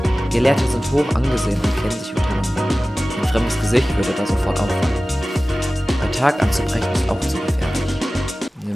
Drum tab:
HH |xxoxxxoxxxoxxxox|xxoxxxoxxxoxxxox|xxoxxxoxxxoxxxox|xxoxxxoxxxoxxxox|
SH |x-xxxxxxxxxxx-xx|x-xxxxxxxxxxx-xx|x-xxxxxxxxxxx-xx|x-xxxxxxxxxxxxxx|
SD |-r-ro-------or--|-r-ro-o-----o---|-r-ro-------or--|-r-ro-o---oooo-o|
BD |o---o---o---o---|o---o---o---oo--|o---o---o---o---|o---o---o-------|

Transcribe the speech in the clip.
Gelehrte sind hoch angesehen und kennen sich untereinander. Ein fremdes Gesicht würde da sofort auffallen. Bei Tag anzubrechen ist auch zu gefährlich. Wir